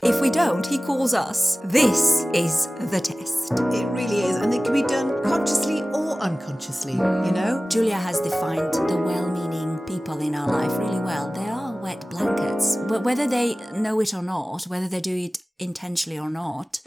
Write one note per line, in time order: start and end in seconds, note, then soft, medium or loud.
0.03 1.74 F#3 medium
0.03 1.75 A#3 medium
0.03 1.76 C#4 medium
0.07 1.77 D#4 medium
0.07 1.78 A#4 medium
1.76 3.48 E3 medium
1.76 3.49 B3 medium
1.76 3.50 C#4 medium
1.81 3.51 D#4 medium
1.81 3.51 G#4 medium
3.50 5.22 B2 medium
3.50 5.23 F#3 medium
3.50 3.60 A#3 soft
3.50 3.96 C#4 medium
3.55 3.97 D#4 medium
3.55 3.97 A#4 medium
3.59 5.27 B3 medium
4.22 4.40 C#4 soft
4.22 4.39 F#4 medium
4.41 4.65 D#4 medium
4.41 4.64 G#4 medium
4.66 4.83 D#4 medium
4.66 4.83 A#4 medium
4.84 5.08 F#4 medium
4.84 5.08 B4 medium
5.09 5.51 G#4 soft
5.09 5.50 C#5 medium
5.24 6.96 G#3 medium
5.24 6.97 C4 medium
5.24 6.98 D4 medium
5.29 6.98 F4 medium
5.29 6.99 A#4 medium
6.98 7.07 F3 soft
6.98 8.71 A#3 medium
6.98 8.72 C#4 medium
7.03 8.73 F#3 medium
7.03 8.72 D#4 medium
7.03 7.88 A#4 medium
8.13 8.31 G#4 medium
8.13 8.31 C#5 medium
8.32 8.56 C#5 medium
8.32 8.56 F#5 medium
8.57 8.98 A#4 soft
8.57 8.98 D#5 medium
8.72 10.44 E3 medium
8.72 10.45 B3 medium
8.72 10.46 C#4 medium
8.77 10.46 D#4 medium
8.77 8.84 G4 medium
8.85 10.50 G#4 medium
10.46 12.18 B2 medium
10.46 12.18 F#3 medium
10.46 12.19 B3 medium
10.46 12.20 C#4 medium
10.51 12.20 D#4 medium
10.51 12.21 A#4 medium
12.20 13.90 G#3 medium
12.20 13.90 C4 medium
12.20 13.90 D4 medium
12.25 13.90 F4 medium
12.25 13.90 A#4 medium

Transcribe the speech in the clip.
If we don't, he calls us. This is the test. It really is. And it can be done consciously or unconsciously, you mm. know? Julia has defined the well meaning people in our life really well. They are wet blankets. Whether they know it or not, whether they do it intentionally or not.